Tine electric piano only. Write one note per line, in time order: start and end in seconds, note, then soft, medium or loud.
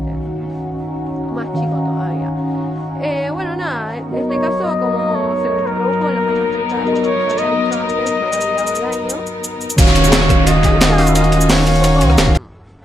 0.00 1.52 D#3 medium
0.00 1.53 C#4 medium
0.00 1.54 F#4 medium
0.00 1.54 F5 medium
1.54 4.10 D#3 medium
1.54 4.10 C#4 medium
1.54 4.11 F#4 medium
1.54 4.11 F5 medium
4.11 6.83 B3 medium
4.11 6.84 F#4 medium
4.11 6.85 A#4 medium
4.11 6.86 D#5 medium
6.85 9.58 B3 medium
6.85 9.59 F#4 medium
6.85 9.59 A#4 medium
6.85 9.60 D#5 medium
9.76 10.26 D#3 medium
9.76 10.27 C#4 medium
9.76 10.28 F#4 medium
9.76 10.28 F5 loud
10.28 10.87 D#3 medium
10.28 10.88 C#4 medium
10.28 10.88 F#4 medium
10.28 10.89 F5 medium
10.89 10.96 D#3 medium
10.89 10.96 C#4 medium
10.89 10.96 F#4 medium
10.89 10.97 F5 medium
10.97 11.13 D#3 loud
10.97 11.13 C#4 medium
10.97 11.13 F#4 medium
10.97 11.14 F5 loud
11.14 11.64 D#3 medium
11.14 11.64 C#4 medium
11.14 11.65 F#4 medium
11.14 11.66 F5 medium
11.65 12.24 D#3 medium
11.65 12.25 C#4 medium
11.65 12.25 F#4 medium
11.65 12.26 F5 medium
12.26 12.33 D#3 medium
12.26 12.33 C#4 medium
12.26 12.33 F#4 medium
12.26 12.34 F5 loud